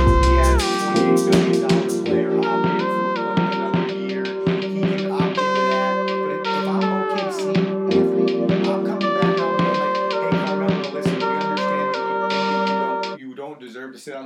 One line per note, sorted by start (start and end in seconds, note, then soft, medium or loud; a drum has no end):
0.00 0.57 C2 medium
0.00 0.94 F3 loud
0.00 2.06 G3 medium
0.00 0.96 A#3 medium
0.00 0.98 C4 medium
0.00 1.00 G4 loud
0.00 2.05 G4 medium
0.00 0.62 C5 loud
0.07 kick medium
0.07 shaker soft
0.23 closed hi-hat medium
0.44 shaker medium
0.59 1.33 G4 medium
0.59 open hi-hat medium
0.59 shaker medium
0.78 shaker soft
0.94 2.01 F3 medium
0.94 2.02 A#3 medium
0.94 2.03 C4 medium
0.94 closed hi-hat medium
1.00 2.04 G4 medium
1.17 shaker medium
1.32 snare loud
1.32 closed hi-hat medium
1.32 shaker medium
1.53 closed hi-hat soft
1.53 shaker soft
1.69 snare medium
1.69 closed hi-hat medium
1.89 shaker medium
2.04 7.86 F3 medium
2.04 13.18 G3 medium
2.04 7.87 A#3 medium
2.04 13.18 G4 medium
2.04 13.18 D5 medium
2.04 closed hi-hat medium
2.08 7.88 D4 medium
2.08 7.89 G4 medium
2.43 2.82 A#4 medium
2.43 closed hi-hat medium
2.64 snare soft
2.79 3.18 C5 medium
2.79 closed hi-hat medium
3.16 3.89 A#4 medium
3.16 closed hi-hat medium
3.37 snare medium
3.52 closed hi-hat medium
3.74 snare soft
3.89 closed hi-hat medium
4.09 closed hi-hat soft
4.25 closed hi-hat medium
4.47 snare soft
4.62 closed hi-hat medium
4.83 snare soft
4.98 closed hi-hat medium
5.20 snare soft
5.35 6.42 C5 loud
5.35 closed hi-hat medium
5.55 closed hi-hat soft
5.71 closed hi-hat medium
6.08 closed hi-hat medium
6.45 6.61 A#4 medium
6.45 open hi-hat medium
6.81 7.51 A4 medium
6.81 closed hi-hat medium
7.18 closed hi-hat medium
7.39 closed hi-hat soft
7.55 snare soft
7.55 closed hi-hat medium
7.88 13.18 F3 medium
7.88 13.18 A#3 medium
7.88 closed hi-hat medium
7.93 13.18 C4 medium
7.93 13.18 G4 medium
8.28 closed hi-hat medium
8.49 snare soft
8.64 closed hi-hat medium
9.01 9.40 D5 medium
9.01 closed hi-hat medium
9.22 snare soft
9.37 10.14 C5 medium
9.37 closed hi-hat medium
9.59 snare soft
9.74 closed hi-hat medium
9.95 closed hi-hat soft
10.11 10.69 A#4 medium
10.11 closed hi-hat medium
10.32 snare soft
10.47 closed hi-hat medium
10.69 snare soft
10.84 closed hi-hat medium
11.06 snare soft
11.20 11.59 A#4 medium
11.20 closed hi-hat medium
11.41 closed hi-hat soft
11.57 11.96 C5 medium
11.57 closed hi-hat medium
11.94 13.18 A#4 medium
11.94 closed hi-hat medium
12.30 open hi-hat medium
12.67 closed hi-hat medium
13.03 closed hi-hat medium